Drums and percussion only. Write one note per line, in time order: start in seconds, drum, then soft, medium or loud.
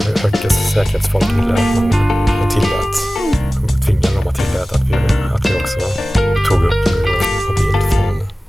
0.15 snare medium
0.34 snare medium
0.50 kick loud
0.50 crash medium
0.86 closed hi-hat medium
1.21 snare loud
1.21 closed hi-hat medium
1.57 open hi-hat medium
1.75 closed hi-hat soft
1.92 closed hi-hat medium
2.27 kick medium
2.27 closed hi-hat medium
2.62 snare loud
2.62 closed hi-hat medium
2.82 closed hi-hat soft
2.99 open hi-hat medium
3.33 kick medium
3.33 closed hi-hat medium
3.52 closed hi-hat soft
3.69 closed hi-hat medium
4.03 snare loud
4.03 closed hi-hat medium
4.39 open hi-hat medium
4.74 closed hi-hat medium
5.09 kick medium
5.09 closed hi-hat medium
5.44 snare medium
5.44 closed hi-hat medium
5.80 open hi-hat medium
6.15 kick loud
6.15 closed hi-hat medium
6.50 closed hi-hat medium
6.86 snare loud
6.86 closed hi-hat medium
7.21 open hi-hat medium
7.40 closed hi-hat soft
7.57 closed hi-hat medium
7.92 kick medium
7.92 closed hi-hat medium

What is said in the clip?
Höckes säkerhetsfolk ville att man och tillät, tvingade dem att tillät att vi, att vi också tog upp ljud och, och bild från,